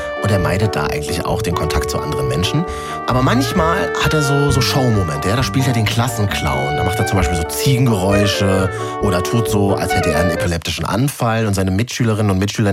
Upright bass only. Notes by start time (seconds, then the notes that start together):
0.39 A1
0.84 D2
1.28 A1
1.74 D2
2.21 A1
2.67 D#2
3.12 A#1
3.57 D#2
4.03 D2
4.49 G2
4.94 D2
5.39 G2
5.85 A1
6.29 D2
6.75 A1
7.20 D2
7.66 A1
8.11 D2
8.56 A1
9.01 D2
9.47 A1
9.92 D#2
10.37 A#1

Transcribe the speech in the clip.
und er meidet da eigentlich auch den Kontakt zu anderen Menschen. Aber manchmal hat er so, so Showmomente, ja, da spielt er den Klassenclown. Da macht er zum Beispiel so Ziegengeräusche oder tut so, als hätte er einen epileptischen Anfall und seine Mitschüler Mitschülerinnen und Mitschüler